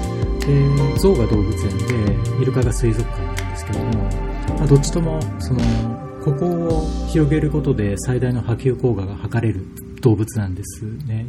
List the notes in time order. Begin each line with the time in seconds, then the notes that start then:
Already playing: F3 A#3 C4 D4 G4 D5 C6
0.03 A#2, closed hi-hat
0.22 A#1, kick
0.41 finger snap, closed hi-hat
0.77 F3 A#3 C4 D4 A#4, closed hi-hat
0.96 A#1, kick
1.15 closed hi-hat
1.33 F2, kick
1.52 closed hi-hat
1.61 closed hi-hat
1.70 A#2, closed hi-hat
1.79 closed hi-hat
1.88 F2, finger snap, closed hi-hat
2.07 A#2, kick
2.25 closed hi-hat
2.62 F1 F5 A5, kick, closed hi-hat
2.99 closed hi-hat
3.37 finger snap, closed hi-hat
3.56 F2
3.73 F1 D#3 A3 C4 D4 G4, closed hi-hat
3.93 F1, kick
4.11 closed hi-hat
4.47 F1 D#3 G3 C4 D4 G4, kick, closed hi-hat
4.54 A3, closed hi-hat
4.67 closed hi-hat
4.76 closed hi-hat
4.84 closed hi-hat, high tom
5.03 mid tom
5.21 closed hi-hat, mid tom
5.40 floor tom
5.54 F3 A#3
5.59 A#1 C4 D4 G4 D5, kick, snare
5.65 G4
6.66 F3 A#3
6.70 A#1 C4 D4, kick, crash
6.77 G4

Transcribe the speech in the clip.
で、象が動物園で、イルカが水族館なんですけども、まあ、どっちともそのここを広げることで最大の波及効果が図れる動物なんですね。